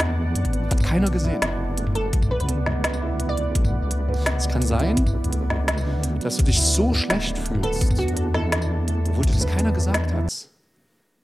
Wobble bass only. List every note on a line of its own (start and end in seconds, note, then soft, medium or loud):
0.00 0.35 E2 medium
0.36 0.44 F#2 medium
0.45 0.70 A1 loud
0.71 1.32 B1 loud
1.42 2.12 F#1 medium
2.13 2.39 B1 loud
2.40 3.54 C#2 medium
3.55 3.81 B1 loud
3.82 4.96 C#2 medium
4.97 5.23 B1 loud
5.24 5.97 C#2 medium
5.95 6.20 D2 medium
6.39 7.01 D2 loud
7.10 7.80 D1 medium
7.81 8.07 D2 loud
8.08 9.22 E2 medium
9.23 9.49 D2 loud
9.50 10.29 E2 medium